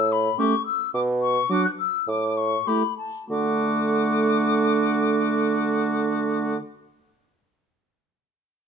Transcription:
Already playing: bassoon A2, flute E6
0.12 flute B5
0.38 french horn A3, clarinet C#4, oboe G4, flute C#6
0.66 flute E6
0.94 bassoon B2, flute D6
1.22 flute C#6
1.50 french horn F#3, clarinet D4, oboe F#4, flute D6
1.65 flute F#6
1.79 flute E6
2.07 bassoon A2, flute D6
2.37 flute C#6
2.67 french horn A3, clarinet E4, oboe G4, flute B5
2.98 flute A5
3.30 bassoon D3, french horn A3, clarinet D4, oboe F#4, flute D6

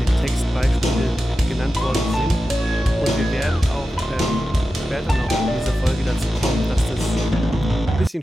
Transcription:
0.06 fingered electric bass A#1, kick, ride
0.26 fingered electric bass A#1, ride
0.63 fingered electric bass A#1, kick, ride
0.81 fingered electric bass A#1, snare, ride
1.17 fingered electric bass A#1, ride
1.38 fingered electric bass A1, kick, ride
1.74 fingered electric bass A1, lead electric guitar C#6, ride
1.94 fingered electric bass A1, snare, ride
2.14 lead electric guitar A5
2.30 fingered electric bass A1, kick, ride
2.50 fingered electric bass A1, lead electric guitar C#5, ride
2.86 fingered electric bass A1, lead electric guitar C#5, kick, ride
3.04 fingered electric bass A1, lead electric guitar C#5, snare, ride
3.42 fingered electric bass E1, ride
3.62 fingered electric bass D1, kick, ride
3.98 fingered electric bass D1, lead electric guitar C6, ride
4.18 fingered electric bass D1, snare, ride
4.53 fingered electric bass D1, kick, ride
4.74 fingered electric bass D1, ride
5.09 fingered electric bass D1, lead electric guitar A5, kick, ride
5.29 fingered electric bass D1, lead electric guitar G5, snare, ride
5.48 lead electric guitar D5
5.65 fingered electric bass G#1, ride
5.86 fingered electric bass A1, kick, ride
6.05 snare
6.21 fingered electric bass A1, ride
6.34 snare
6.41 fingered electric bass A1, snare, ride
6.77 fingered electric bass A1, kick, ride
6.96 fingered electric bass A1, snare
7.16 snare
7.32 fingered electric bass A1, high tom
7.43 high tom
7.52 fingered electric bass A1, mid tom
7.70 mid tom
7.87 fingered electric bass C#2, floor tom
7.98 floor tom

